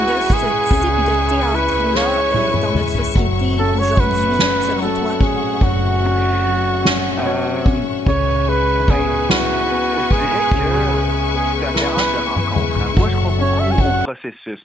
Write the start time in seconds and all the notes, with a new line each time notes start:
Already playing: C#2 C#3 G#3 E4 F#4 B4 E5 G#5 C#6
0.29 G#3 G#4, kick, ride
0.71 C#2 C#3, kick, ride
1.11 G#3, ride
1.52 E4 B4, ride
1.94 G#3 C#5, snare
2.34 E4, high tom
2.54 mid tom
2.74 G#3, mid tom
2.95 floor tom
3.15 F#1 F#3 A3 F#5, kick, ride
3.56 C#4 A4, ride
3.79 C#5
3.97 F#3 B4, kick, ride
4.38 C#4, snare, ride
4.80 F#3 A4, ride
5.20 C#4 G#4, kick, ride
5.61 F#1 F#3 F#4, kick, ride
6.02 C#4, ride
6.43 F#3, ride
6.84 C#4, snare, ride
7.25 F#3 C#5, ride
7.65 C#4, kick, ride
8.06 C#2 C#3 B4 C#5 E5 G#5 C#6, kick, ride
8.47 G#3 B4, ride
8.87 B3 G#4, kick, ride
9.28 E4 F#4, snare, ride
9.70 B3, ride
10.09 G#3 G#4, kick, ride
10.51 C#2 C#3, kick, ride
10.92 G#3, ride
11.33 B3 G#4, ride
11.74 E4 B4, snare
11.97 snare
12.15 B3
12.36 mid tom
12.56 G#3, mid tom
12.76 floor tom
12.96 F#1 F#3 A4 F#5, kick, ride
13.37 C#4, ride
13.41 C#5
13.60 E5
13.71 G#5
13.78 F#3 F#5, kick, ride